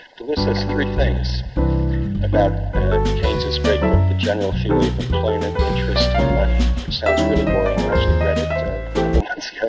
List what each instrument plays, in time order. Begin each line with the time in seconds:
0.36 upright bass G1, grand piano G3 D4 F#4 B4
0.67 grand piano G3 D4 F#4 B4
0.97 upright bass B1
1.45 muted upright bass stroke
1.56 upright bass C2, grand piano E3 C4 D4 B4
2.03 upright bass G2
2.15 upright bass G1
2.33 grand piano E3 C4 D4 B4
2.73 upright bass G1, grand piano F#4 B4, brush sweep
2.92 grand piano A4
3.05 snare, hi-hat pedal
3.22 grand piano F#4 B4, muted upright bass stroke, kick, ride
3.34 upright bass D2, brush sweep
3.64 grand piano D5, snare, hi-hat pedal
3.81 grand piano F#3 C4 E4 A4 E5
3.93 upright bass F#2, brush sweep
4.23 snare, hi-hat pedal
4.40 snare
4.51 upright bass B1, brush sweep
4.69 grand piano D#3 B3 C4 A4
4.81 snare, hi-hat pedal
4.99 upright bass B2, snare
5.10 upright bass E2, grand piano B4, brush sweep
5.14 grand piano G4
5.28 grand piano A4
5.41 snare, hi-hat pedal
5.55 grand piano B4, muted upright bass stroke, kick, ride
5.61 grand piano G4
5.69 upright bass B1, brush sweep
5.96 grand piano D5
6.00 snare, hi-hat pedal
6.14 grand piano C#3 F5, snare
6.18 grand piano G#3 A#3 F4 C#5
6.29 upright bass A#1, brush sweep
6.59 snare, hi-hat pedal
6.77 muted upright bass stroke, snare
6.88 upright bass D#2, brush sweep
7.06 grand piano G4 E5
7.17 grand piano D#3 G3 C#4 E4, snare, hi-hat pedal
7.35 muted upright bass stroke, kick, snare
7.47 upright bass G#1, grand piano C5 D#5, brush sweep
7.66 grand piano D5
7.76 grand piano F3 A#3 C4 G#4, snare, hi-hat pedal
7.88 grand piano A#4
7.92 upright bass G1, grand piano C5, kick, ride
8.07 upright bass D#2, brush sweep
8.21 grand piano D#5
8.36 snare, hi-hat pedal
8.50 grand piano E5
8.55 grand piano C5
8.66 upright bass A1, brush sweep
8.95 grand piano E3 A3 C4 G4, snare, hi-hat pedal
9.13 upright bass C2, snare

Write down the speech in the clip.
Deleuze says three things about uh, Keynes's great book, The General Theory of Employment, Interest, and Money, which sounds really boring. I actually read it uh, a couple months ago.